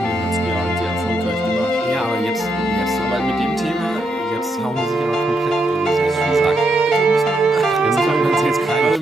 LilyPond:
<<
  \new Staff \with { instrumentName = "Violin" } { \time 12/8 \key f \major \tempo 4. = 54 f''1~ f''4. r8 | \key d \minor a''8 a''8 a''8 a''8 a''8 a''8 a''8 a''8 a''8 a''8 a''8 a''8 | }
  \new Staff \with { instrumentName = "Violin" } { \time 12/8 \key f \major a'4. c''4 bes'8 a'4 g'8 f'8 bes'4 | \key d \minor f''8 f''8 f''8 f''8 f''8 f''8 f''8 f''8 f''8 f''8 f''8 f''8 | }
  \new Staff \with { instrumentName = "Cello" } { \time 12/8 \key f \major f,4. r4. c,4. r4. | \key d \minor f'4. a'4 bes'8 a'4 g'8 f'4 a'8 | }
  \new Staff \with { instrumentName = "Viola" } { \time 12/8 \key f \major f16 a16 c'16 f'16 c'16 a16 f16 a16 c'16 f'16 c'16 a16 f16 a16 c'16 f'16 c'16 a16 f16 a16 c'16 f'16 c'16 a16 | \key d \minor d4. d4. d4. d4. | }
>>